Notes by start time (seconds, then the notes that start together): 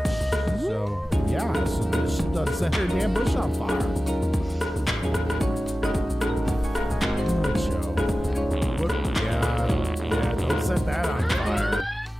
Already playing: D#5
0.05 kick, shaker
0.21 C2, shaker
0.32 C#2, cross-stick, shaker
0.48 kick, shaker
1.11 D#2 F#3 C#4 D#4 F4 G#4, kick, shaker
1.28 shaker
1.40 shaker
1.54 C#2 F#3 C#4 D#4 F4 A#4, cross-stick, shaker
1.66 kick, shaker
1.81 D#2, shaker
1.92 F#3 C#4 D#4 F4 A#4, cross-stick, shaker
2.08 C#2, shaker
2.19 C#2, kick, shaker
2.35 shaker
2.47 cross-stick, shaker
2.62 D#2, shaker
2.73 kick, clap, shaker
2.88 F#3 C#4 D#4 F4 A#4, shaker
3.00 G#1, shaker
3.16 cross-stick, shaker
3.26 D#2 F#3 C#4 D#4 F4 G#4, kick, shaker
3.42 shaker
3.54 shaker
3.68 A#1 F#3 C#4 D#4 F4 G#4, cross-stick, shaker
3.80 kick, shaker
3.96 C#2, shaker
4.06 F#3 C#4 D#4 F4 A#4, shaker
4.22 D#2, shaker
4.34 D#2, kick, shaker
4.50 shaker
4.61 cross-stick, shaker
4.76 C#2, shaker
4.87 kick, clap, shaker
5.02 D#2 F#3 C#4 D#4 F4 G#4, shaker
5.14 D#2, cross-stick, shaker
5.30 cross-stick, shaker
5.40 G#1 G#3 C#4 D#4 F#4 C#5, kick, shaker
5.56 shaker
5.68 shaker
5.82 F#1 G#3 C#4 D#4 F#4 D#5, cross-stick, shaker
5.95 kick, shaker
6.10 A#1, shaker
6.20 G#3 C#4 D#4 F#4 A4, cross-stick, shaker
6.30 A#4
6.37 G#1, shaker
6.48 G#1 C#5 F#5, kick, shaker
6.64 G#5 C#6, shaker
6.75 F5 A#5, cross-stick, shaker
6.90 A#1 D#5 G#5, shaker
7.01 G#3 C4 D#4 F#4 A#4, kick, clap, shaker
7.16 G#3 C4 D#4 F#4 C5, shaker
7.28 G#1, shaker
7.44 cross-stick, shaker
7.54 C#2 G#3 C#4 D#4 F4 C5, kick, shaker
7.71 shaker
7.82 shaker
7.97 A#1 G#3 C#4 D#4 F4 G#4, cross-stick, shaker
8.09 kick, shaker
8.24 C2, shaker
8.35 G#3 C#4 D#4 F4 C#5, shaker
8.51 C#2, shaker
8.62 kick, shaker
8.78 C#2, shaker
8.89 C2, cross-stick, shaker
9.05 kick, shaker
9.15 F4 C5, kick, clap, shaker
9.32 C#2 A#4 D#5, shaker
9.43 C#2, cross-stick, shaker
9.58 C2 C5 F5, shaker
9.69 D#2 G#3 D#4 F4 F#4 C#5, kick, shaker
9.85 shaker
9.96 shaker
10.11 C#2 G#3 D#4 F4 F#4 A#4, cross-stick, shaker
10.23 kick, shaker
10.39 D#2, shaker
10.49 G#3 D#4 F4 F#4 C5, cross-stick, shaker
10.65 C#2, shaker
10.77 C#2, kick, shaker
10.92 shaker
11.04 cross-stick, shaker
11.19 D#2, shaker
11.30 kick, clap, shaker
11.45 G#3 D#4 F4 F#4 C#5, shaker
11.57 G#1, shaker
11.73 cross-stick, shaker